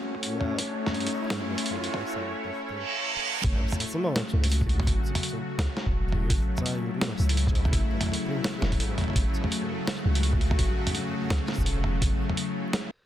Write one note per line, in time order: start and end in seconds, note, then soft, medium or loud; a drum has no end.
0.00 3.40 A3 medium
0.00 3.40 C#4 medium
0.00 0.56 F#4 medium
0.00 3.40 C#5 medium
0.00 riser medium
0.15 kick medium
0.23 closed hi-hat medium
0.41 mid tom medium
0.58 3.41 E4 medium
0.58 kick loud
0.58 closed hi-hat medium
0.86 snare soft
0.86 mid tom medium
0.94 closed hi-hat soft
1.00 closed hi-hat soft
1.07 closed hi-hat medium
1.30 snare loud
1.30 closed hi-hat medium
1.58 open hi-hat medium
1.66 closed hi-hat medium
1.76 kick loud
1.84 open hi-hat soft
1.94 mid tom medium
2.73 reverse cymbal medium
3.44 3.53 F#1 medium
3.44 12.91 C#3 medium
3.44 12.91 F#3 medium
3.44 12.91 A3 medium
3.44 6.29 F#4 medium
3.44 kick loud
3.44 closed hi-hat medium
3.72 mid tom medium
3.80 closed hi-hat medium
4.16 snare loud
4.16 closed hi-hat medium
4.33 4.86 C#2 loud
4.44 open hi-hat medium
4.52 closed hi-hat medium
4.61 kick loud
4.69 open hi-hat soft
4.80 mid tom medium
4.87 4.96 F#1 loud
4.87 kick loud
4.87 closed hi-hat medium
5.15 mid tom medium
5.15 open hi-hat medium
5.23 closed hi-hat medium
5.58 5.68 C#2 loud
5.58 snare loud
5.58 closed hi-hat medium
5.77 snare medium
5.86 6.29 E1 medium
5.86 kick medium
6.12 mid tom medium
6.30 6.39 F#1 loud
6.30 9.15 E4 medium
6.30 kick loud
6.30 closed hi-hat medium
6.58 mid tom medium
6.66 closed hi-hat medium
7.01 snare loud
7.01 closed hi-hat medium
7.20 7.72 C#2 loud
7.29 open hi-hat medium
7.37 closed hi-hat medium
7.47 kick loud
7.55 open hi-hat soft
7.65 mid tom medium
7.73 7.82 F#1 loud
7.73 kick loud
7.73 closed hi-hat medium
8.01 mid tom soft
8.01 open hi-hat medium
8.03 mid tom soft
8.06 mid tom soft
8.09 mid tom soft
8.12 closed hi-hat medium
8.12 mid tom soft
8.15 mid tom soft
8.44 snare loud
8.44 closed hi-hat medium
8.62 8.79 E1 loud
8.62 snare medium
8.72 kick medium
8.72 closed hi-hat soft
8.80 closed hi-hat medium
8.98 closed hi-hat soft
8.98 mid tom soft
9.01 mid tom soft
9.04 mid tom soft
9.08 mid tom soft
9.10 mid tom soft
9.13 9.25 F#1 loud
9.13 12.01 F#4 medium
9.13 kick loud
9.13 closed hi-hat medium
9.13 mid tom soft
9.44 mid tom medium
9.52 closed hi-hat medium
9.87 snare loud
9.87 closed hi-hat medium
10.05 10.58 C#2 loud
10.15 open hi-hat medium
10.23 closed hi-hat medium
10.33 kick loud
10.41 open hi-hat soft
10.51 mid tom medium
10.59 10.68 F#1 loud
10.59 kick loud
10.59 closed hi-hat medium
10.87 mid tom medium
10.87 open hi-hat medium
10.95 closed hi-hat medium
11.30 11.39 C#2 loud
11.30 snare loud
11.30 closed hi-hat medium
11.48 snare medium
11.58 12.00 E1 medium
11.58 kick medium
11.66 closed hi-hat medium
11.84 mid tom medium
12.01 12.11 F#1 loud
12.01 12.91 E4 medium
12.01 kick loud
12.01 closed hi-hat medium
12.29 mid tom medium
12.37 closed hi-hat medium
12.73 snare loud
12.73 closed hi-hat medium